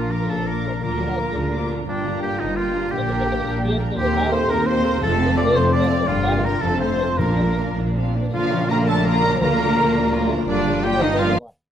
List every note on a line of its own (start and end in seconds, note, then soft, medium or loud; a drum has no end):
0.00 0.23 A#1 medium
0.00 0.23 A#2 medium
0.00 0.83 A#2 soft
0.00 2.93 F3 soft
0.00 0.79 A#3 soft
0.00 0.11 D4 soft
0.00 0.79 D4 soft
0.00 1.88 D4 soft
0.00 0.13 F4 medium
0.00 0.11 A#4 soft
0.00 0.27 F5 soft
0.00 0.11 A#5 soft
0.11 0.30 A#3 soft
0.11 1.16 F4 soft
0.11 0.30 F4 soft
0.11 0.29 A#4 medium
0.11 0.31 A#4 medium
0.11 0.28 A#5 medium
0.11 0.29 D6 soft
0.28 0.76 A#1 soft
0.28 0.76 A#2 soft
0.28 0.47 D4 soft
0.28 0.47 A4 medium
0.28 0.48 A4 medium
0.28 0.47 A#4 soft
0.28 0.62 F5 soft
0.28 0.46 A5 medium
0.28 0.47 A#5 soft
0.45 0.63 A#3 soft
0.45 0.64 F4 soft
0.45 0.80 A#4 medium
0.45 0.82 A#4 medium
0.45 1.33 D5 soft
0.45 0.82 A#5 medium
0.45 0.64 D6 soft
0.64 0.82 D4 soft
0.64 0.82 A#4 soft
0.64 2.93 F5 soft
0.64 0.83 A#5 soft
0.81 1.29 D2 medium
0.81 1.88 D3 soft
0.81 1.28 D3 medium
0.81 1.85 A#3 soft
0.81 0.99 A#3 soft
0.81 1.85 F4 soft
0.81 0.99 F4 soft
0.81 1.67 A#4 medium
0.81 1.68 A#4 medium
0.81 1.68 A#5 soft
0.81 0.99 D6 soft
0.99 3.08 A#3 soft
0.99 1.17 D4 soft
0.99 1.17 A#4 soft
0.99 1.18 A#5 soft
1.16 1.34 A#3 soft
1.16 1.50 F4 soft
1.16 1.34 F4 soft
1.16 1.36 D6 soft
1.34 1.81 D2 soft
1.34 1.80 D3 medium
1.34 1.52 D4 soft
1.34 1.52 A#4 soft
1.34 1.68 D5 soft
1.34 1.53 A#5 soft
1.51 1.68 A#3 soft
1.51 2.21 F4 soft
1.51 1.68 F4 soft
1.51 1.69 D6 soft
1.69 1.87 D4 soft
1.69 1.87 A#4 soft
1.69 2.56 D5 soft
1.69 1.88 A#5 soft
1.86 2.33 G1 medium
1.86 2.93 G2 medium
1.86 2.33 G2 medium
1.86 2.89 A#3 medium
1.86 2.03 A#3 soft
1.86 2.19 D4 medium
1.86 2.20 D4 medium
1.86 2.89 F4 medium
1.86 2.03 F4 soft
1.86 2.20 D5 medium
1.86 2.04 G5 soft
2.04 2.93 D3 soft
2.04 2.22 D4 soft
2.04 2.22 G4 soft
2.04 2.23 A#5 soft
2.21 2.39 A#3 soft
2.21 2.93 F4 soft
2.21 2.39 F4 soft
2.21 2.39 G4 medium
2.21 2.41 G4 medium
2.21 2.40 G5 soft
2.21 2.40 G5 medium
2.39 2.86 G1 medium
2.39 2.86 G2 medium
2.39 2.57 D4 soft
2.39 2.57 D#4 medium
2.39 2.57 G4 soft
2.39 2.74 A#4 soft
2.39 2.57 D#5 medium
2.39 2.57 A#5 soft
2.56 2.73 A#3 soft
2.56 2.93 F4 medium
2.56 2.73 F4 soft
2.56 2.92 F4 medium
2.56 3.61 D5 soft
2.56 2.91 F5 medium
2.56 2.74 G5 soft
2.74 2.92 D4 soft
2.74 2.91 G4 medium
2.74 3.43 A#4 soft
2.74 2.92 A#5 soft
2.91 3.38 A#1 medium
2.91 3.98 A#2 medium
2.91 3.38 A#2 medium
2.91 3.08 A#3 soft
2.91 3.95 A#3 medium
2.91 3.98 D4 medium
2.91 3.79 G4 medium
2.91 3.08 G4 medium
2.91 3.08 G5 soft
2.91 3.79 G5 medium
3.09 4.12 A#3 soft
3.09 3.26 D4 soft
3.09 3.26 A#4 soft
3.09 3.27 A#5 soft
3.26 3.45 A#3 soft
3.26 3.44 G4 medium
3.26 4.30 G4 soft
3.26 3.44 G5 medium
3.44 3.91 A#1 medium
3.44 3.91 A#2 medium
3.44 3.62 D4 soft
3.44 3.78 A#4 medium
3.44 3.62 A#4 medium
3.44 3.61 A#5 medium
3.61 3.78 A#3 soft
3.61 3.78 G4 medium
3.61 3.98 D5 soft
3.61 3.78 G5 medium
3.79 3.96 D4 medium
3.79 3.96 A#4 medium
3.79 4.47 A#4 medium
3.79 3.97 A#5 soft
3.97 4.43 D#2 medium
3.97 5.04 D#3 medium
3.97 4.47 A#3 medium
3.97 4.14 A#3 medium
3.97 4.46 C4 medium
3.97 4.29 G4 medium
3.97 4.13 G4 medium
3.97 4.29 G5 medium
3.97 4.13 C6 medium
4.13 5.03 A#3 medium
4.13 4.31 C4 medium
4.13 4.31 A#4 medium
4.13 4.32 A#5 medium
4.31 4.49 A#3 medium
4.31 5.03 G4 medium
4.31 4.49 G4 medium
4.31 4.51 C5 medium
4.31 4.49 C5 medium
4.31 4.49 C6 medium
4.47 4.96 D#2 medium
4.47 5.00 A#3 medium
4.47 5.00 C4 medium
4.47 4.67 C4 medium
4.47 4.82 A#4 medium
4.47 4.67 A#4 medium
4.47 4.68 A#4 medium
4.47 4.66 A#5 medium
4.47 4.67 A#5 medium
4.66 4.83 A#3 medium
4.66 4.83 G4 medium
4.66 5.70 C5 medium
4.66 5.02 C5 loud
4.66 5.02 C5 medium
4.66 5.01 C6 medium
4.66 4.84 C6 medium
4.83 5.02 C4 medium
4.83 5.03 A#4 medium
4.83 5.02 A#4 medium
4.83 5.03 A#5 medium
5.01 5.49 F1 medium
5.01 6.10 F2 medium
5.01 5.49 F2 medium
5.01 5.52 F2 medium
5.01 5.54 A3 medium
5.01 5.18 A3 medium
5.01 5.52 C4 medium
5.01 5.18 F4 medium
5.01 5.37 A4 medium
5.01 5.36 A4 loud
5.01 5.38 A5 medium
5.01 5.19 A5 medium
5.19 6.10 C3 medium
5.19 5.37 C4 medium
5.19 5.37 A4 medium
5.19 5.38 F5 medium
5.37 5.55 A3 medium
5.37 6.99 F4 medium
5.37 5.55 F4 medium
5.37 5.57 D5 medium
5.37 5.56 D5 medium
5.37 5.55 A5 medium
5.37 5.55 D6 medium
5.53 6.02 F1 medium
5.53 6.02 F2 medium
5.53 6.07 A3 medium
5.53 6.06 C4 medium
5.53 5.73 C4 medium
5.53 5.73 A4 medium
5.53 5.89 A4 medium
5.53 5.62 C5 medium
5.53 5.72 C5 medium
5.53 5.73 F5 medium
5.53 5.74 C6 medium
5.72 5.90 A3 medium
5.72 5.90 F4 medium
5.72 6.09 C5 medium
5.72 6.09 D5 loud
5.72 6.08 D5 medium
5.72 5.90 A5 medium
5.72 6.08 D6 medium
5.90 6.08 C4 medium
5.90 6.09 A4 medium
5.90 6.08 A4 medium
5.90 6.08 F5 medium
6.07 6.56 G1 medium
6.07 6.56 G2 medium
6.07 6.64 G2 medium
6.07 6.25 G3 medium
6.07 6.59 A#3 medium
6.07 6.59 D4 medium
6.07 6.47 F4 medium
6.07 6.44 F4 medium
6.07 6.25 F4 medium
6.07 6.44 F5 medium
6.07 6.25 G5 medium
6.25 6.64 A#3 medium
6.25 6.45 A#3 medium
6.25 6.44 G4 medium
6.25 6.44 F5 medium
6.44 6.63 G3 medium
6.44 6.64 D4 medium
6.44 6.62 F4 medium
6.44 6.62 A#4 medium
6.44 6.65 A#4 medium
6.44 6.63 A#4 medium
6.44 6.63 G5 medium
6.44 6.62 A#5 medium
6.61 7.13 F1 medium
6.61 7.13 F2 medium
6.61 7.21 F2 medium
6.61 7.20 A3 medium
6.61 7.20 C4 medium
6.61 6.81 C4 medium
6.61 6.81 F4 medium
6.61 6.79 A4 medium
6.61 6.81 A4 medium
6.61 6.80 A5 medium
6.61 6.82 A5 medium
6.80 7.00 A3 soft
6.80 7.21 C4 soft
6.80 7.00 A4 soft
6.80 7.19 C5 medium
6.80 7.01 F5 medium
6.80 7.18 C6 medium
7.00 7.20 C4 medium
7.00 7.56 F4 soft
7.00 7.18 F4 medium
7.00 7.21 A4 soft
7.00 7.20 A5 soft
7.18 7.70 A#1 medium
7.18 7.70 A#2 medium
7.18 8.32 A#2 medium
7.18 7.73 A#2 medium
7.18 7.73 A#3 medium
7.18 7.73 D4 medium
7.18 7.37 D4 medium
7.18 7.37 F4 medium
7.18 7.76 A#4 medium
7.18 7.37 F5 medium
7.18 7.76 A#5 medium
7.38 8.50 F3 soft
7.38 7.58 A#3 soft
7.38 7.56 D4 soft
7.38 7.58 D5 soft
7.57 7.77 D4 soft
7.57 7.77 F4 soft
7.57 8.69 F4 soft
7.57 7.77 F5 soft
7.76 8.27 A#1 medium
7.76 8.27 A#2 medium
7.76 7.94 A#3 medium
7.76 7.96 A#3 soft
7.76 7.94 D4 soft
7.76 8.13 A#4 soft
7.76 7.96 D5 soft
7.95 8.15 C4 medium
7.95 8.13 D4 soft
7.95 8.14 F4 soft
7.95 9.05 D5 soft
7.95 8.14 F5 soft
8.14 8.32 A#3 soft
8.14 8.33 D4 soft
8.14 8.32 D4 medium
8.14 8.87 A#4 soft
8.14 8.34 D5 medium
8.33 9.38 A#1 medium
8.33 9.43 A#2 medium
8.33 8.50 D3 medium
8.33 8.67 F3 medium
8.33 10.32 A#3 medium
8.33 8.50 A#3 medium
8.33 9.37 D4 medium
8.33 8.71 F4 medium
8.33 8.72 F4 medium
8.33 8.51 F4 medium
8.33 8.67 F5 medium
8.33 8.68 F5 medium
8.33 tam-tam medium
8.51 11.39 F3 soft
8.51 8.70 F3 medium
8.51 8.70 D4 medium
8.51 8.70 A#4 medium
8.69 8.89 D3 medium
8.69 8.87 A#3 medium
8.69 8.89 A#3 medium
8.69 8.88 F4 medium
8.69 9.76 F4 medium
8.69 8.89 A#4 medium
8.69 8.87 A#4 medium
8.69 8.88 A#4 medium
8.69 8.75 A#5 medium
8.69 8.77 A#5 medium
8.87 9.06 F3 medium
8.87 9.05 A3 medium
8.87 9.06 D4 medium
8.87 9.07 A4 medium
8.87 9.06 A4 medium
8.87 9.22 A#4 medium
8.87 9.06 A#4 medium
8.87 9.05 A5 medium
9.04 9.22 D3 medium
9.04 9.40 A#3 medium
9.04 9.22 A#3 medium
9.04 9.23 F4 medium
9.04 9.41 A#4 medium
9.04 10.11 D5 medium
9.04 9.41 A#5 medium
9.04 9.41 A#5 loud
9.23 9.41 F3 medium
9.23 9.41 D4 medium
9.23 9.42 D4 medium
9.23 9.94 A#4 medium
9.23 9.42 A#4 medium
9.41 10.48 D2 medium
9.41 9.91 D3 medium
9.41 10.50 D3 medium
9.41 9.58 D3 medium
9.41 10.28 A#3 medium
9.41 9.58 A#3 medium
9.41 11.39 F4 medium
9.41 9.59 F4 medium
9.41 10.28 A#4 medium
9.41 10.29 A#4 medium
9.41 10.29 A#5 medium
9.59 9.77 F3 medium
9.59 11.39 A#3 medium
9.59 9.77 D4 medium
9.59 9.78 D4 medium
9.59 9.78 A#4 medium
9.77 9.95 D3 medium
9.77 9.95 A#3 medium
9.77 10.82 F4 medium
9.77 9.95 F4 medium
9.95 10.13 F3 medium
9.95 10.13 D4 medium
9.95 10.29 A#4 medium
9.95 10.13 A#4 medium
10.12 10.29 D3 medium
10.12 10.29 A#3 medium
10.12 10.29 F4 medium
10.12 11.18 D5 medium
10.30 10.48 F3 medium
10.30 10.48 D4 medium
10.30 11.00 A#4 medium
10.30 10.49 A#4 medium
10.47 11.39 G1 medium
10.47 11.39 G2 medium
10.47 10.81 D3 medium
10.47 10.65 G3 medium
10.47 11.39 A#3 medium
10.47 10.65 A#3 medium
10.47 10.85 D4 medium
10.47 10.82 D4 medium
10.47 10.85 D4 medium
10.47 10.66 D4 medium
10.47 10.65 F4 medium
10.47 10.81 D5 medium
10.66 11.39 D3 medium
10.66 10.84 F3 medium
10.66 10.83 G3 medium
10.66 10.84 D4 medium
10.66 10.83 F4 medium
10.82 10.90 G3 medium
10.82 11.00 G3 medium
10.82 11.02 A#3 medium
10.82 11.01 D4 medium
10.82 11.39 F4 medium
10.82 11.01 F4 medium
10.82 11.03 G4 medium
10.82 11.00 G4 medium
10.82 11.02 G4 medium
10.82 11.00 G5 medium
10.82 11.01 G5 loud
11.01 11.08 D#3 medium
11.01 11.19 F3 medium
11.01 11.18 G3 medium
11.01 11.19 D4 medium
11.01 11.09 D#4 loud
11.01 11.20 D#4 medium
11.01 11.18 D#4 medium
11.01 11.19 F4 medium
11.01 11.35 A#4 medium
11.01 11.19 D#5 loud
11.01 11.07 D#5 loud
11.18 11.39 F3 medium
11.18 11.35 G3 medium
11.18 11.35 A#3 medium
11.18 11.36 D4 medium
11.18 11.39 F4 medium
11.18 11.36 F4 medium
11.18 11.39 D5 medium
11.18 11.39 F5 loud
11.18 11.39 F5 medium
11.36 11.39 A#4 medium